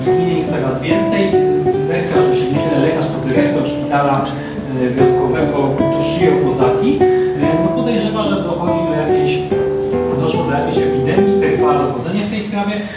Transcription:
0.05 D2 F#4
0.47 D4
0.91 E4
1.33 F#4
1.66 F#4
1.74 G4
2.15 F#4
2.53 D2 E4
3.36 D4
4.17 A3
4.57 A3
4.97 D2 F#4
5.40 D4
5.80 E4
6.21 F#4
6.61 G4
7.01 F#4
7.42 D2 E4
8.25 D4
8.67 E4
9.09 F#4
9.50 D2 G4
9.92 E2 B3
10.34 A4
10.76 G4
11.17 G4
11.59 F#4

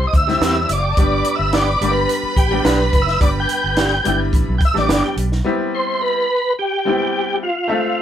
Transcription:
Already playing: C5 C6
0.07 D#5
0.14 D2 E5, kick, closed hi-hat
0.27 G3 C4 E4 G4, snare
0.41 E2 C4 E4 G4, snare, closed hi-hat
0.49 B3 B4
0.56 C4 C5
0.63 D4 D5
0.69 F#1 E4 D5 E5, closed hi-hat
0.77 F4 F5
0.83 G4 G5
0.90 A4 A5
0.97 G1 G3 B3 D4 G4 B4 D5 B5, kick, closed hi-hat
1.25 closed hi-hat
1.35 E5
1.39 G1
1.53 B3 D4 G4 D5, snare, closed hi-hat
1.81 G1 G3 A#3 D4 G4, closed hi-hat
1.88 B3 B4
2.09 closed hi-hat
2.23 muted fingered electric bass stroke
2.37 A1 G4, kick, closed hi-hat
2.50 G3 B3 D4 G4
2.64 B1 B3 D4 G4 B4, snare, closed hi-hat
2.93 F#1, kick, closed hi-hat
3.02 E5
3.07 snare
3.20 G1 G3 B3 D4 G4 D5, kick, closed hi-hat
3.40 G5
3.49 closed hi-hat
3.64 G1
3.77 B3 D4 G4, snare, closed hi-hat
4.04 G1 G3 B3 D4 E4, closed hi-hat
4.33 A1, kick, closed hi-hat
4.49 B1
4.58 G5, kick, closed hi-hat
4.65 E5
4.74 A1 G3 A3 D4 G4, snare
4.78 B3 D5
4.89 G1 B3 D4 G4, snare, closed hi-hat
5.04 G4
5.17 B1, closed hi-hat
5.32 snare
5.44 G3 B3 C4 E4 G4
5.75 C5
6.01 B4
6.59 G4
6.85 G3 B3 C4 E4 G4
7.43 F4
7.68 A3 C4 F4 A4 E5

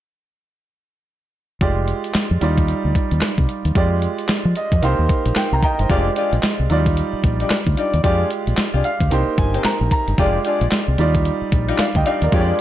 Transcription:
1.61 F1 G#3 F4 G4 D5, kick, closed hi-hat
1.88 closed hi-hat
2.04 closed hi-hat
2.14 muted fingered electric bass stroke, snare, clap, closed hi-hat
2.31 F2
2.41 D#2 G3 D#4 F4 D5, closed hi-hat
2.58 kick, closed hi-hat
2.68 closed hi-hat
2.85 D2
2.95 kick, closed hi-hat
3.11 D#2, closed hi-hat
3.21 muted fingered electric bass stroke, snare, clap, closed hi-hat
3.38 C2, kick
3.49 closed hi-hat
3.65 D#2, closed hi-hat
3.75 F2 G#3 F4 G4 D5, kick, closed hi-hat
4.02 closed hi-hat
4.18 closed hi-hat
4.28 muted fingered electric bass stroke, snare, clap, closed hi-hat
4.45 F3
4.56 D#5, closed hi-hat
4.72 F2, kick, closed hi-hat
4.82 C2 A#3 D#4 G4 C5 F5, closed hi-hat
4.99 D#2
5.09 kick, closed hi-hat
5.26 A#1, closed hi-hat
5.35 G5, muted fingered electric bass stroke, snare, clap, closed hi-hat
5.53 C2 G5 A#5
5.63 D#5 G5 A#5, kick, closed hi-hat
5.79 G1 C5 D#5, closed hi-hat
5.89 F1 G#3 D4 F4 G4 G#4 D5, kick, closed hi-hat
6.16 D4 F4 G4 G#4 D5, closed hi-hat
6.33 A#1, closed hi-hat
6.43 snare, clap, closed hi-hat
6.60 C2
6.70 D#2 F#3 D#4 F4 D5, closed hi-hat
6.76 G3
6.86 kick, closed hi-hat
6.97 closed hi-hat
7.13 muted fingered electric bass stroke
7.24 A#1, kick, closed hi-hat
7.40 D4 D#4 F4 G4 D5, closed hi-hat
7.50 muted fingered electric bass stroke, snare, clap, closed hi-hat
7.67 D2, kick
7.77 D4 D#4 F4 G4 D5, closed hi-hat
7.94 D#2, closed hi-hat
8.03 F2 G#3 D4 F4 G4 G#4 D5, kick, closed hi-hat
8.30 closed hi-hat
8.47 A#1, closed hi-hat
8.57 snare, clap, closed hi-hat
8.73 C2 D4 F4 G4 G#4 D5
8.84 F5, closed hi-hat
9.01 D2, kick, closed hi-hat
9.11 C2 A#3 D#4 G4 C5 G5, closed hi-hat
9.38 G1 G#5, kick, closed hi-hat
9.54 C4 D#4 G4 A#4 C5, closed hi-hat
9.64 A#5, muted fingered electric bass stroke, snare, clap, closed hi-hat
9.81 A#1
9.91 A#5, kick, closed hi-hat
10.08 G1, closed hi-hat
10.18 F1 G#3 D4 F4 G4 G#4 D5, kick, closed hi-hat
10.45 D4 F4 G4 G#4 D5, closed hi-hat
10.61 A#1, closed hi-hat
10.71 muted fingered electric bass stroke, snare, clap, closed hi-hat
10.88 C2
10.98 D#2 G3 D#4 F4 D5, closed hi-hat
11.15 kick, closed hi-hat
11.25 closed hi-hat
11.42 muted fingered electric bass stroke
11.52 A#1, kick, closed hi-hat
11.68 D4 D#4 F4 G4 D5, closed hi-hat
11.78 D5 F5, muted fingered electric bass stroke, snare, clap, closed hi-hat
11.95 D2 D#5 G5, kick
12.05 D4 D#4 F4 G4 D5 F5, closed hi-hat
12.22 D#2 A#4 D5, closed hi-hat
12.32 F2 G#3 D4 F4 G4 G#4 C#5 D5, kick, closed hi-hat
12.41 D5

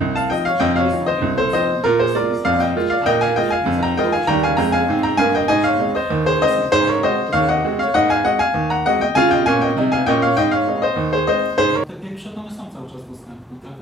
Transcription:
Already playing: D#5 G5
0.00 C2
0.15 F5 A5
0.30 F3 C4 D#4 D#5 G5
0.45 C#5 F5
0.60 F2 D#5 G5
0.76 C#5 F5
0.92 F3 C4 D#4
1.06 C5 D#5
1.22 C2
1.38 A4 C5
1.53 F3 C4 D#4 C5 D#5
1.84 A#2 F4 A#4
1.99 G#4 C5
2.15 G#3 A#3 F4 A#4 D5
2.45 F2 D5 F5
2.60 D#5 G5
2.76 G#3 A#3 F4
2.90 D5 F5
3.06 A#2 D#5 G5
3.21 F5 G#5
3.36 G#3 A#3 F4 D#5 G5
3.50 F5 G#5
3.66 F2
3.83 G5 A#5
3.97 G#3 A#3 F4 D#5 G5
4.12 F5 G#5
4.27 D#2 G3 G5 A#5
4.43 F5 G#5
4.57 F2 G#3 G5 A#5
4.72 F5 G#5
4.89 G#2 C4
5.03 G5 A#5
5.17 G2 A#3 F5 G#5
5.35 D#5 G5
5.48 G#2 D#5 G#5
5.64 C#5 F5
5.80 G#3 C4 D#4
5.95 C5 D#5
6.10 D#2
6.26 G#4 C5
6.42 G#3 C4 D#4 C5 D#5
6.72 G#2 G#4 C5
6.87 A#4 C#5
7.03 G#3 C4 F#4 C5 D#5
7.33 D#2 C#5 F5
7.49 D#5 F#5
7.65 G#3 C4 F#4
7.79 C#5 F5
7.94 G#2 D#5 F#5
8.10 F5 G#5
8.25 G#3 C4 F#4 D#5 F#5
8.39 F5 G#5
8.54 D#2
8.70 F#5 A#5
8.86 G#3 C4 F#4 D#5 F#5
9.01 D#5 G5
9.15 C#3 F4 F5 G#5
9.31 D#5 G5
9.46 A#2 C#4 F5 G#5
9.61 D#5 G5
9.77 C3 D#4
9.92 F5 G#5
10.06 A#2 C#4 D#5 G5
10.22 C#5 F5
10.37 G#2 D#5 G5
10.51 C#5 F5
10.67 G#3 C4 D#4
10.82 C5 D#5
10.96 D#2
11.13 G#4 C5
11.27 G#3 C4 D#4 C5 D#5
11.58 G#2 G#4 C5
11.74 A#4 C#5

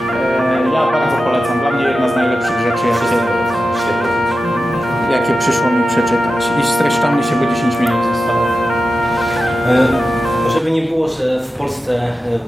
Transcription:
Already playing: A#2 A#3
0.09 F5
0.13 A#4
0.39 D5
0.55 D5 F5
0.66 C5
0.89 A#4 D5
1.18 D#5
1.45 D5
1.70 F5
1.85 F5 G5
1.96 D#5
2.17 G5
2.21 F5
2.44 G5
2.48 D5
2.70 C5 F5
2.97 A#4 D5
3.23 C5
3.27 A#4
3.50 C5 D5
3.75 A#4 D5
4.01 A#4 C5
4.32 C5
4.37 D5
4.44 C5
4.57 D5
4.73 C5
4.83 A#4
6.30 C5
6.37 A#4
7.13 D5
7.86 F5
7.90 C5
8.70 A#4
9.18 A#4 C5
9.37 A5
9.41 G5
9.48 F5
9.93 D#5
9.99 D5
10.25 C5

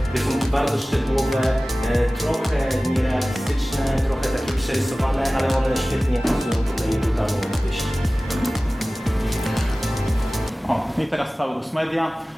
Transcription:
Already playing: F1 A#3 C4 D4 F4 A4 F5 A5 C6
0.05 closed hi-hat
0.16 G1 A#3 C4 D4 F4 A4, open hi-hat, shaker
0.31 D2, open hi-hat, shaker
0.42 D2, kick, clap, closed hi-hat, shaker
0.56 closed hi-hat, shaker
0.67 A2 G4 E5 C6, finger snap, open hi-hat, shaker
0.82 closed hi-hat, shaker
0.92 A1 A3 C4 E4 G4 A4, kick, closed hi-hat, shaker
1.07 closed hi-hat
1.18 open hi-hat, shaker
1.32 A2 A3 C4 E4 G4 C5, finger snap, closed hi-hat, shaker
1.44 kick, clap, closed hi-hat, shaker
1.58 closed hi-hat
1.68 A1 A3 C4 E4 G4 A4, open hi-hat, shaker
1.83 G1, closed hi-hat, shaker
1.95 kick, closed hi-hat, shaker
2.09 closed hi-hat
2.19 A1 A3 C4 E4 G4 A4, open hi-hat, shaker
2.34 closed hi-hat, shaker
2.45 kick, clap, closed hi-hat, shaker
2.59 closed hi-hat, shaker
2.71 G1 A#3, finger snap, open hi-hat, shaker
2.85 F2, closed hi-hat, shaker
2.96 G1 A#3 C4 D4 F4 A4, kick, closed hi-hat, shaker
3.10 closed hi-hat
3.22 open hi-hat, shaker
3.35 G2 A#3 C4 D4 F4 A#4, finger snap, closed hi-hat, shaker
3.47 kick, clap, closed hi-hat, shaker
3.61 closed hi-hat
3.72 G1 A#3 C4 D4 F4 A4, open hi-hat, shaker
3.86 F1, closed hi-hat, shaker
3.98 kick, closed hi-hat, shaker
4.12 closed hi-hat
4.22 G1 A#3 C4 D4 F4 A4, open hi-hat, shaker
4.37 D2, open hi-hat, shaker
4.49 D2, kick, clap, closed hi-hat, shaker
4.63 closed hi-hat, shaker
4.74 G2, finger snap, open hi-hat, shaker
4.88 closed hi-hat, shaker
4.99 F1 G3 C4 E4 F4 A4 G5 E6, kick, closed hi-hat, shaker
5.14 closed hi-hat
5.25 open hi-hat, shaker
5.39 F2 G3 C4 E4 F4 C5, finger snap, closed hi-hat, shaker
5.50 kick, clap, closed hi-hat, shaker
5.65 closed hi-hat
5.75 F1 G3 C4 E4 F4 A4, open hi-hat, shaker
5.90 C2, closed hi-hat, shaker
6.01 kick, closed hi-hat, shaker
6.16 closed hi-hat
6.26 F1 G3 C4 E4 F4 A4, open hi-hat, shaker
6.41 closed hi-hat, shaker
6.52 kick, clap, closed hi-hat, shaker
6.65 G3 C4 E4 F4 A4, closed hi-hat, shaker
6.78 A1, finger snap, open hi-hat, shaker
6.92 C2, closed hi-hat, shaker
7.02 G1 A#3 C4 D4 F4 A4 A5 C6, kick, closed hi-hat, shaker
7.17 closed hi-hat
7.29 open hi-hat, shaker
7.42 G2 A#3 C4 D4 F4 A#4, finger snap, closed hi-hat, shaker
7.54 kick, clap, closed hi-hat, shaker
7.68 closed hi-hat
7.79 G1 A#3 C4 D4 F4 A4, open hi-hat, shaker
7.93 F1, closed hi-hat, shaker
8.05 kick, closed hi-hat, shaker
8.19 closed hi-hat
8.30 G1 A#3 C4 D4 F4 A4, open hi-hat, shaker
8.44 D2, open hi-hat, shaker
8.56 D2, kick, clap, closed hi-hat, shaker
8.70 closed hi-hat, shaker
8.81 A2 G4 E5 A5 C6, finger snap, open hi-hat, shaker
8.95 closed hi-hat, shaker
9.06 A1 A3 C4 E4 G4 A4, kick, closed hi-hat, shaker
9.21 closed hi-hat
9.32 open hi-hat, shaker
9.45 A2 A3 C4 E4 G4 C5, finger snap, closed hi-hat, shaker
9.57 kick, clap, closed hi-hat, shaker
9.72 closed hi-hat
9.82 A1 A3 C4 E4 G4 A4, open hi-hat, shaker
9.97 G1, closed hi-hat, shaker
10.08 kick, closed hi-hat, shaker
10.22 closed hi-hat
10.33 A1 A3 C4 E4 G4 A4, open hi-hat, shaker

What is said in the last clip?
Rysunki bardzo szczegółowe, trochę nierealistyczne, trochę takie przerysowane, ale one świetnie pasują do tej brutalnej opowieści. O, i teraz Taurus Media,